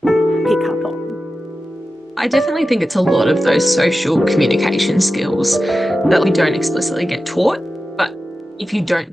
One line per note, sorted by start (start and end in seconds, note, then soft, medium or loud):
0.03 3.00 E3 medium
0.03 3.01 D4 medium
0.03 3.02 F#4 medium
0.07 3.02 G4 medium
0.07 0.40 A4 medium
0.07 3.03 A4 medium
0.45 0.99 B4 medium
2.33 2.66 D5 medium
3.04 4.17 F#3 medium
3.04 4.18 C#4 medium
3.04 4.18 E4 medium
3.04 4.18 G#4 medium
3.04 4.17 A4 medium
3.04 4.19 B4 medium
3.04 3.40 C#5 medium
3.46 4.00 B4 medium
4.15 6.00 G3 medium
4.15 6.01 D4 medium
4.15 5.28 F4 medium
4.15 5.29 A4 medium
4.20 5.29 A#4 medium
4.20 5.30 C5 medium
5.31 5.51 F4 soft
5.31 5.51 A#4 medium
5.53 5.68 A4 medium
5.53 5.67 D5 medium
5.69 5.89 A#4 medium
5.69 5.89 E5 medium
5.90 6.26 C5 soft
5.90 6.25 F5 medium
6.03 8.99 E3 medium
6.03 8.99 D4 medium
6.03 8.99 F#4 medium
6.08 8.99 G4 medium
6.08 8.99 A4 medium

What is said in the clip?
pick up on? I definitely think it's a lot of those social communication skills that we don't explicitly get taught. But if you don't